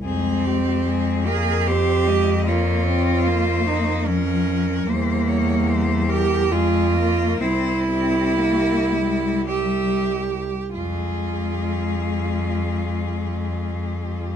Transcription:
cello
0.04 F2 G#3 C4 G#4
0.45 G4
0.86 G#3 G#4
1.26 A#3 G#4 A#4
1.67 C4 G4 C5
2.07 G#3 D#5
2.46 A#3 F4 C#5
2.87 C4
3.27 A#3 C5
3.67 D#4
4.07 F3 C#4 A#4
4.87 E2 G3 A#3 C5
5.29 C#5
5.69 C5
6.09 G4 A#4
6.51 F2 G#3 F4 G#4
6.95 A#3 A#4
7.40 C2 C4 E4 C5
7.88 C4 G4
8.38 A#3
8.92 G#3
9.49 G3 G4 E5
10.74 F2 G#3 F4 G#4

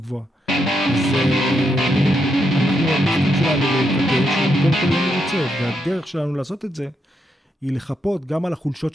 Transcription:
distorted electric guitar
0.49 F#2 C#3
0.58 F#2 C#3
0.66 G2 D3 G3
0.85 F#2 C#3
0.94 F#2 C#3
1.04 F#2 C#3
1.14 A2 E3
1.22 F#2 C#3
1.31 G2 D3
1.40 C3 G3
1.50 F#2 C#3
1.59 F#2 C#3
1.78 C#3 G#3
1.87 F#2 C#3
1.96 F#2 C#3
2.06 F#2 C#3
2.14 F#2 C#3
2.24 F#2 C#3
2.33 F#2 C#3
2.42 F#2 C#3
2.51 F#2 C#3
2.60 F#2 C#3
2.69 F#2 C#3
2.78 F#2 C#3
2.87 F#2 C#3
2.97 F#2 C#3
3.06 A2 E3
3.16 F#2 C#3
3.25 F#2 C#3
3.34 F#2 C#3
3.43 F#2 C#3
3.52 F#2 C#3
3.61 G2 D3 G3
3.80 F#2 C#3
3.90 F#2 C#3
3.99 F#2 C#3
4.08 A2 E3
4.17 F#2 C#3
4.27 G2 D3
4.36 C3 G3
4.45 F#2 C#3
4.55 F#2 C#3
4.72 C#3 G#3
4.83 F#2 C#3
4.91 C3 G3 C4
5.10 F#2 C#3 F#3
5.28 C#3 G#3 C#4
5.47 C3 G3 C4
5.65 F#2 C#3
5.73 E3 B3 E4
6.01 F#2 C#3 F#3
6.20 G2 D3 G3

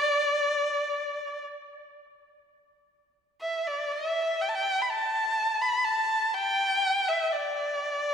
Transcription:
erhu
Already playing: D5
3.41 E5
3.67 D5
3.92 E5
4.41 G5
4.49 A5
4.55 G5
4.82 B5
4.90 A5
5.61 B5
5.84 A5
6.34 G5
7.08 E5
7.32 D5

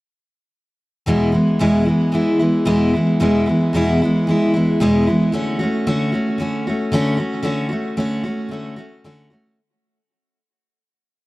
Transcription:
steel-string acoustic guitar
1.06 E2 B2 E3 G#3 B3 E4
1.32 E3 G#3 B3 E4
1.59 E2 B2 E3 G#3 B3 E4
1.85 E3 G#3 B3 E4
2.12 E3 G#3 B3 E4
2.39 E3 G#3 B3 E4
2.65 E2 B2 E3 G#3 B3 E4
2.93 E3 G#3 B3 E4
3.20 E2 B2 E3 G#3 B3 E4
3.46 E3 G#3 B3 E4
3.73 E2 B2 E3 G#3 B3 E4
4.02 E3 G#3 B3 E4
4.27 E3 G#3 B3 E4
4.54 E3 G#3 B3 E4
4.80 E2 B2 E3 G#3 B3 E4
5.07 E3 G#3 B3 E4
5.32 D3 A3 C#4 F#4
5.59 C#4 F#4
5.63 A3
5.87 D3 A3 C#4 F#4
6.12 A3 C#4 F#4
6.38 D3 A3 C#4 F#4
6.67 A3 C#4 F#4
6.92 D3 A3 C#4 F#4
7.17 A3 C#4 F#4
7.43 D3 A3 C#4 F#4
7.69 A3 C#4 F#4
7.97 D3 A3 C#4 F#4
8.23 A3 C#4 F#4
8.49 D3 A3 C#4
8.53 F#4
8.76 A3 C#4 F#4
9.04 D3 A3 C#4 F#4
9.30 A3 C#4 F#4

